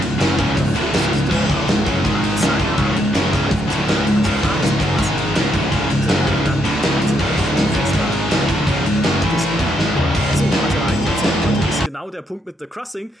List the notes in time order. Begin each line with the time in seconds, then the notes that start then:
0.00 C#1 C#2 G#2, ride
0.18 F#1 F#2 C#3 F#3, snare, ride
0.37 C#1 C#2 G#2 C#3, kick, ride
0.54 C#1 C#2 G#2, kick, ride
0.75 D1 D2 A2 D3, ride
0.92 C#1 C#2 G#2 C#3, snare, ride
1.12 C#1 C#2 G#2, ride
1.29 C#1 C#2 G#2 C#3, kick, crash
1.49 D1 D2 A2 D3, kick, ride
1.66 C#1 C#2 G#2, snare, ride
1.85 F#1 F#2 C#3 F#3, kick, ride
2.03 G#1 G#2 D#3 G#3, kick, ride
2.24 ride
2.41 C#1 C#2 G#2 C#3, snare, ride
2.57 D1 D2 A2 D3, kick, ride
2.77 C#1 C#2 G#2 C#3, kick, ride
2.94 C#1 C#2 G#2, ride
3.13 F#1 F#2 C#3 F#3, snare, ride
3.31 C#1 C#2 G#2 C#3, kick, ride
3.50 C#1 C#2 G#2, kick, ride
3.67 D1 D2 A2 D3, ride
3.86 C#1 C#2 G#2 C#3, snare, ride
3.90 C#2 C#3
4.06 C#1 C#2 G#2, ride
4.24 C#1 C#2 G#2 C#3, kick, crash
4.42 D1 D2 A2 D3, kick, ride
4.60 C#1 C#2 G#2, snare, ride
4.79 F#1 F#2 C#3 F#3, kick, ride
4.97 G#1 G#2 D#3 G#3, kick, ride
5.18 ride
5.34 C#1 C#2 G#2 C#3, snare, ride
5.51 D1 D2 A2 D3, kick, ride
5.70 C#1 C#2 G#2 C#3, kick, ride
5.90 C#1 C#2 G#2, ride
6.08 F#1 F#2 C#3 F#3, snare, ride
6.27 C#1 C#2 G#2 C#3, kick, ride
6.45 C#1 C#2 G#2, kick, ride
6.64 D1 D2 A2 D3, ride
6.82 C#1 C#2 G#2 C#3, snare, ride
7.00 C#1 C#2 G#2, ride
7.19 C#1 C#2 G#2 C#3, kick, crash
7.36 D1 D2 A2 D3, kick, ride
7.56 C#1 C#2 G#2, snare, ride
7.73 F#1 F#2 C#3 F#3, kick, ride
7.93 G#1 G#2 D#3 G#3, kick, ride
8.12 ride
8.29 C#1 C#2 G#2 C#3, snare, ride
8.48 D1 D2 A2 D3, kick, ride
8.67 C#1 C#2 G#2 C#3, kick, ride
8.85 C#1 C#2 G#2, ride
9.03 F#1 F#2 C#3 F#3, snare, ride
9.22 A1 A2 E3 A3, kick, ride
9.41 ride
9.58 E1 E2 B2 E3, kick, ride
9.77 G#1 G#2 D#3 G#3, snare
9.96 C#1 C#2 G#2 C#3, floor tom
10.15 C#1 C#2 G#2 C#3, kick, crash
10.33 C#1 C#2 G#2, kick, crash
10.51 D1 D2 A2 D3, snare, crash
10.70 C#1 C#2 G#2 C#3, kick, crash
10.88 C#1 C#2 G#2, kick, crash
11.05 D1 D2 A2 D3, kick, crash
11.23 E1 E2 B2 E3, snare, crash
11.42 C#1 C#2 G#2, kick, crash
11.62 D1 D2 A2 D3, kick, crash
11.80 A1 A2 E3 A3, kick, crash